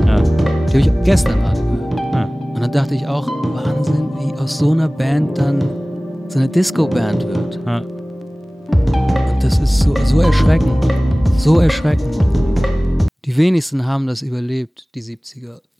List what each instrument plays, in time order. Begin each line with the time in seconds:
Already playing: detuned saw bass A#1, ambient pad D#3 A#3 D5 G5, synth texture G3 G5, felt piano D4 F4 G4
0.02 felt piano F4, kick
0.06 felt piano A#4
0.17 detuned saw bass D#2, low bongo
0.25 shaker
0.39 low bongo, shaker
0.46 cross-stick
0.68 kick, shaker
0.82 detuned saw bass A#1, kick, shaker
1.04 shaker
1.11 detuned saw bass D#1, kick, low bongo, shaker
1.26 cross-stick, low bongo
1.33 detuned saw bass A#1
1.47 kick
1.52 detuned saw bass A#1, felt piano D4 F4, shaker
1.56 felt piano G4
1.72 felt piano C3 D4
1.77 synth texture D4 D5, felt piano D#4 A#4
1.91 low bongo
1.97 synth pluck G5
2.13 low bongo
2.61 ambient pad C5
3.26 felt piano C3 D4 D#4 A#4, synth pluck C6
3.44 felt piano C3, low bongo
3.48 felt piano D4 D#4
3.54 felt piano C5
3.65 low bongo
3.87 low bongo
4.59 low bongo
5.01 felt piano C3 D4 D#4
5.05 felt piano A#4
5.20 felt piano F3 D#4 G4
5.26 felt piano G#4 C5
5.39 low bongo
5.61 ambient pad G#3, low bongo
6.08 ambient pad F4
6.75 felt piano F3 D#4 G4 G#4 C5
6.91 felt piano F3, low bongo
6.96 felt piano D#4 G4 G#4
7.02 felt piano D5
7.13 low bongo
7.35 low bongo
8.68 felt piano D4 D#4
8.72 detuned saw bass C2, kick
8.76 felt piano A#4
8.87 ambient pad A#3, low bongo, shaker
8.94 synth pluck G5
9.09 low bongo, shaker
9.16 cross-stick
9.31 ambient pad C4
9.52 detuned saw bass G1, kick, shaker
9.59 detuned saw bass G1
9.74 shaker
9.81 kick
9.96 cross-stick, shaker
10.23 felt piano D4 D#4 A#4, synth pluck C6, shaker
10.39 felt piano D4, low bongo, shaker
10.46 felt piano D#4, kick
10.50 felt piano C5
10.60 detuned saw bass C2, low bongo, shaker
10.82 low bongo, shaker
10.90 cross-stick
11.11 kick
11.26 detuned saw bass G1, kick, shaker
11.47 shaker
11.55 kick, low bongo
11.69 cross-stick, shaker
11.91 kick
11.96 felt piano D4 D#4, shaker
12.01 felt piano A#4
12.13 felt piano G#3, shaker
12.20 ambient pad F3, felt piano D#4, kick
12.24 felt piano G4
12.34 detuned saw bass F1, low bongo, shaker
12.39 ambient pad D#4
12.56 ambient pad G#3, low bongo, shaker
12.64 cross-stick
13.00 detuned saw bass C2, kick, shaker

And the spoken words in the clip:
Ja. Die habe ich gestern gerade gehört. Ja. Und dann dachte ich auch, Wahnsinn, wie aus so einer Band dann so eine Disco-Band wird. Ja. Und das ist so, so erschreckend. So erschreckend. Die wenigsten haben das überlebt, die 70er.